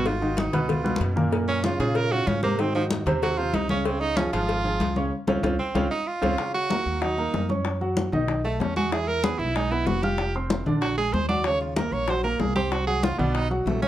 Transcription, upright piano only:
0.06 D#3 D#4 F#4
0.21 D#3 D#4 F#4
0.53 B2 B3 B4
0.84 B2 B3 B4
1.16 A#2 A#3 A#4
1.32 A#2 A#3 A#4
1.63 C#3 C#4 F4
1.79 C#3 C#4 F4
2.11 C#3 C#4 F4
2.43 C3 C4 C5
2.59 D#3 D#4 F#4
2.75 D#3 D#4 F#4
3.07 C3 C4 C5
3.38 C3 C4 C5
3.71 C#3 C#4 C#5
3.87 C#3 C#4 C#5
4.17 F3 F4 G#4
4.33 F3 F4 G#4
4.64 F3 F4 G#4
4.96 C#3 C#4 C#5
5.28 C4 C#4 F4
5.43 C4 C#4 F4
5.75 C4 C#4 F4
6.21 C4 C#4 F4
6.37 C#3 C#4 C#5
6.70 A#3 A#4 A#5
7.01 F#3 F#4 F#5
7.18 A#3 A#4 A#5
7.49 C#4 C#5 C#6
7.81 F#3 F#4 F#5
8.12 D#3 D#4 D#5
8.44 A3 A4 A5
8.77 G#3 G#4 G#5
8.92 E3 E4 E5
9.23 B3 B4 B5
9.56 G#3 G#4 G#5
9.71 B3 B4 B5
10.03 F4 F5 F6
10.36 C4 C5 C6
10.66 D3 D4 D5
10.97 G#3 G#4 G#5
11.29 F#3 F#4 F#5
11.46 C#3 C#4 C#5
11.77 A#3 A#4 A#5
12.08 F#3 F#4 F#5
12.24 A#3 A#4 A#5
12.56 C4 C5 C6
12.87 F#3 F#4 F#5
13.18 B2 B3 B4
13.51 F#3 F#4 F#5
13.82 C#3 C#4 C#5

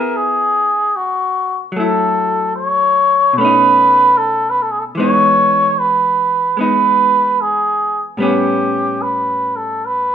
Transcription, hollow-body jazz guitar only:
Already playing: C#3 B3 E4 G#4
1.72 F#3
1.76 A3 E4
3.33 B2
3.38 A3 C#4
3.45 D#4
4.95 E3 G#3
4.99 B3 D#4
6.57 G#3 B3 D#4
8.17 A2 G3 B3
8.22 C#4

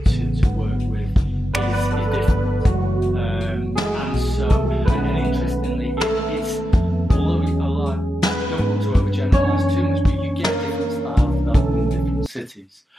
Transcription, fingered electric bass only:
0.06 A1
0.43 G#1
1.16 F#1
1.55 G1
2.29 G1
2.65 F#1
4.14 B1
4.51 C2
4.88 B1
6.74 F2
7.11 E2
8.59 G#2
8.96 G2
9.33 F#2
11.18 C2
11.55 B1

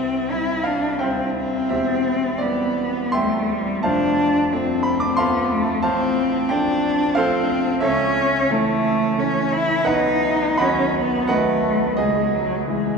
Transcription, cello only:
Already playing: C4
0.31 E4
0.66 D4
1.01 C4
1.37 C4
2.41 B3
3.15 A3
3.51 G3
3.85 D4
4.52 C4
5.19 B3
5.52 A3
5.85 C4
6.50 D4
7.17 C4
7.82 C#4
8.52 A3
9.19 C#4
9.53 E4
9.87 D#4
10.60 C#4
10.96 B3
11.30 A3
12.01 G#3
12.34 F#3
12.69 G#3

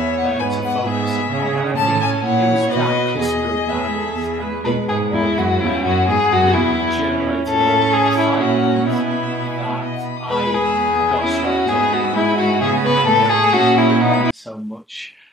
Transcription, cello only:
Already playing: E2
0.40 G#2
0.86 G#2
1.31 C#3
1.78 A2
2.24 A#2
2.71 B2
3.19 E2
3.69 E2
4.18 E2
4.66 B2
4.90 G#2
5.14 E2
5.37 F#2
5.62 E2
5.85 F#2
6.08 G#2
6.32 F#2
6.55 E2
7.48 A2
8.40 A#2
8.87 B2
10.29 E2
11.69 G#2
12.62 C#3
13.07 A2
13.55 A#2
14.01 B2

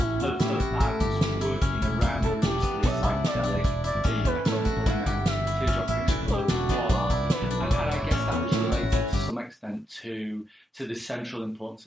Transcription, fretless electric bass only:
0.00 A1
0.20 E2
0.40 A2
0.70 A1
1.01 G1
1.62 F#1
1.82 E1
2.02 E1
2.13 E1
2.43 E1
2.83 B1
3.14 C#2
3.35 B1
3.54 E1
3.95 G1
4.05 A1
4.25 E2
4.46 A2
4.76 A1
5.06 G1
5.88 A1
5.99 E2
6.08 E1
6.20 E1
6.51 E1
6.89 B1
7.20 C#2
7.42 B1
7.62 E1
8.02 G1
8.11 A1
8.33 E2
8.53 A2
8.83 A1
9.13 G1

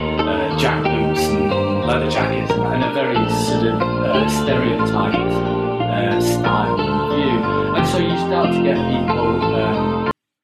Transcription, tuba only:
Already playing: D#2
0.52 D#2
0.84 D#2
1.17 D#2
1.50 G2
1.83 D#2
2.16 A1
2.49 A#1
3.15 A#1
3.47 A#1
3.80 A#1
4.13 D2
4.46 A#1
4.79 A1
5.12 A#1
5.78 A#1
6.11 A#1
6.45 A#1
6.77 D2
7.10 A#1
7.43 G1
7.77 F1
8.42 F1
8.75 F1
9.08 F1
9.41 A1
9.74 F1
10.06 D2

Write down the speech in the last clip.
uh, jack boots and leather jackets and, and a very sort of uh, stereotyped uh, style and view. And so you start to get people um,